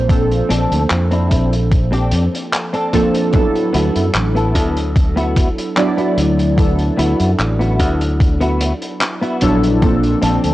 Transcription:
Already playing: A#1 F3 A#3 C4 D4 C5
0.08 F3 A#3 C4 D4 A4, kick, closed hi-hat
0.31 closed hi-hat
0.49 A#1 C4 D4 A4, closed hi-hat
0.71 D2, closed hi-hat
0.90 F2, clap, closed hi-hat
1.11 C4 D4 E4, closed hi-hat
1.31 A#1, kick, closed hi-hat
1.53 closed hi-hat
1.72 kick, closed hi-hat
1.92 C4 D4 G4, closed hi-hat
2.11 F2, closed hi-hat
2.35 closed hi-hat
2.52 muted clean electric guitar stroke, clap, closed hi-hat
2.73 C4 D4 A4, closed hi-hat
2.92 F3 A#3 C4 D4 A4, kick, closed hi-hat
3.13 muted clean electric guitar stroke, closed hi-hat
3.32 F#3 B3 D4 E4 A4, kick, closed hi-hat
3.56 closed hi-hat
3.73 D2 B3 E4 F#4, closed hi-hat
3.96 F#2, closed hi-hat
4.15 A1, clap, closed hi-hat
4.35 B3 E4 A4, closed hi-hat
4.55 D2, kick, closed hi-hat
4.77 closed hi-hat
4.96 kick, closed hi-hat
5.16 B3 E4 F#4, closed hi-hat
5.36 kick, closed hi-hat
5.58 closed hi-hat
5.76 F#3 B3 D4 E4 D5, muted clean electric guitar stroke, clap, closed hi-hat
5.97 B3 E4 F#4, closed hi-hat
6.18 D2, closed hi-hat
6.38 muted clean electric guitar stroke, closed hi-hat
6.56 F#3 B3 D4 E4 A4, kick, closed hi-hat
6.79 closed hi-hat
6.97 D2 B3 E4 F#4, closed hi-hat
7.20 F#2, closed hi-hat
7.39 A1, clap, closed hi-hat
7.59 B3 E4 F#4, closed hi-hat
7.79 D2, kick, closed hi-hat
8.01 closed hi-hat
8.20 kick, closed hi-hat
8.40 B3 E4 F#4, closed hi-hat
8.60 closed hi-hat
8.82 closed hi-hat
9.00 muted clean electric guitar stroke, clap, closed hi-hat
9.21 B3 E4 F#4, closed hi-hat
9.41 A#1 F#3 B3 D4 E4 A4, kick, closed hi-hat
9.62 muted clean electric guitar stroke, closed hi-hat
9.81 F3 A#3 C4 D4 A4, kick, closed hi-hat
10.03 closed hi-hat
10.22 A#1 C4 D4 A4, closed hi-hat
10.44 D2, closed hi-hat

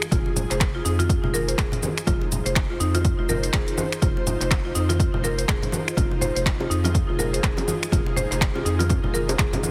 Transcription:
Already playing: D#4 F4 G#4
0.02 finger snap, shaker
0.11 F1 F4, kick, closed hi-hat, high conga, low conga, shaker
0.26 muted conga
0.36 closed hi-hat, low conga, shaker
0.50 F1 C5, clap, closed hi-hat, shaker
0.60 finger snap, kick, clap, closed hi-hat, muted conga, shaker
0.75 F4
0.85 F2 D#4, closed hi-hat, shaker
0.99 F4, closed hi-hat, muted conga, high conga, shaker
1.09 F4, kick, closed hi-hat, shaker
1.24 F1 F4, low conga
1.34 A#4, muted conga, high conga, shaker
1.48 C5, closed hi-hat, shaker
1.58 F1 G#4, finger snap, kick, clap, closed hi-hat, shaker
1.72 closed hi-hat, muted conga, low conga
1.83 high conga, shaker
1.98 finger snap, shaker
2.07 F1 F4 C5, kick, closed hi-hat, high conga, low conga, shaker
2.21 muted conga
2.32 closed hi-hat, low conga, shaker
2.45 F1 C5, closed hi-hat, shaker
2.56 finger snap, kick, clap, closed hi-hat, muted conga, shaker
2.70 F4
2.80 F2 D#4, closed hi-hat, shaker
2.95 F4, closed hi-hat, muted conga, high conga, shaker
3.04 F4, kick, closed hi-hat, shaker
3.19 F1 F4
3.29 A#4, muted conga, high conga, low conga, shaker
3.43 C5, closed hi-hat, shaker
3.53 F1 G#4, finger snap, kick, clap, closed hi-hat, shaker
3.67 closed hi-hat, muted conga
3.78 high conga, shaker
3.92 finger snap, shaker
4.02 F1 F4, kick, closed hi-hat, high conga, low conga, shaker
4.17 muted conga
4.27 closed hi-hat, low conga, shaker
4.40 F1 C5, clap, closed hi-hat, shaker
4.51 finger snap, kick, clap, closed hi-hat, muted conga, shaker
4.65 F4
4.75 F2 D#4, closed hi-hat, shaker
4.89 F4, closed hi-hat, muted conga, high conga, shaker
5.00 F4, kick, closed hi-hat, shaker
5.14 F1 F4, low conga
5.24 A#4, muted conga, high conga, shaker
5.38 C5, closed hi-hat, shaker
5.48 F1 G#4, finger snap, kick, clap, closed hi-hat, shaker
5.62 closed hi-hat, muted conga, low conga
5.72 high conga, shaker
5.88 finger snap, shaker
5.97 F1 F4 G#4, kick, closed hi-hat, high conga, low conga, shaker
6.11 muted conga
6.21 C5, closed hi-hat, low conga, shaker
6.36 F1 C5, closed hi-hat, shaker
6.46 finger snap, kick, clap, closed hi-hat, muted conga, shaker
6.60 F4, high bongo
6.70 F2 D#4, closed hi-hat, shaker
6.84 F4, closed hi-hat, low bongo, muted conga, high conga, shaker
6.94 F4, kick, closed hi-hat, shaker
7.09 F1 F4
7.19 A#4, muted conga, high conga, low conga, shaker
7.33 C5, closed hi-hat, shaker
7.43 F1 G#4, finger snap, kick, clap, closed hi-hat, shaker
7.57 closed hi-hat, high bongo, low bongo, muted conga
7.68 high conga, shaker
7.83 finger snap, shaker
7.92 F1 F4, kick, closed hi-hat, low bongo, high conga, low conga, shaker
8.06 muted conga
8.16 C5, closed hi-hat, low conga, shaker
8.31 F1 C5, clap, closed hi-hat, shaker
8.41 finger snap, kick, clap, closed hi-hat, muted conga, shaker
8.55 F4, high bongo
8.65 F2 D#4, closed hi-hat, shaker
8.79 F4, closed hi-hat, low bongo, muted conga, high conga, shaker
8.89 F4, kick, closed hi-hat, high bongo, low bongo, shaker
9.04 F1 F4, low conga
9.14 A#4, muted conga, high conga, shaker
9.28 C5, closed hi-hat, high bongo, shaker
9.38 F1 G#4, finger snap, kick, clap, closed hi-hat, shaker
9.53 closed hi-hat, high bongo, muted conga, low conga
9.63 high conga, shaker

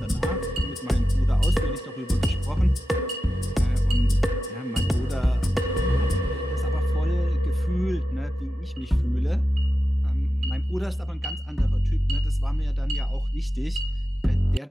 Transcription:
0.10 E1, cabasa
0.23 kick, cross-stick, cabasa
0.42 cross-stick, cabasa
0.56 E2, claves
0.76 cabasa
0.90 F#1, kick, cabasa
1.10 cabasa
1.43 cabasa, claves
1.57 kick, cross-stick, cabasa
1.76 cabasa
2.09 F#1, cabasa
2.23 kick, cabasa, claves
2.43 cabasa
2.57 C#2
2.76 cabasa
2.90 kick, cross-stick, cabasa
3.09 cabasa, claves
3.24 F#1
3.43 cabasa
3.57 F#1, kick, cabasa
3.76 cabasa
3.90 claves
4.10 cabasa
4.23 kick, cross-stick, cabasa
4.43 cabasa
4.76 F#1, cabasa, claves
4.90 kick, cabasa
5.10 cabasa
5.23 A#1
5.43 F#1, cabasa
5.57 kick, cross-stick, cabasa, claves
5.76 A#1, cross-stick, cabasa
5.90 C#2
6.10 F#2, cabasa
6.24 C#2, claves
7.10 claves
7.90 claves
8.76 claves
8.91 C#2
9.57 claves
10.43 claves
11.24 claves
11.58 F#1
12.10 claves
12.90 claves
13.76 claves
14.24 F#1

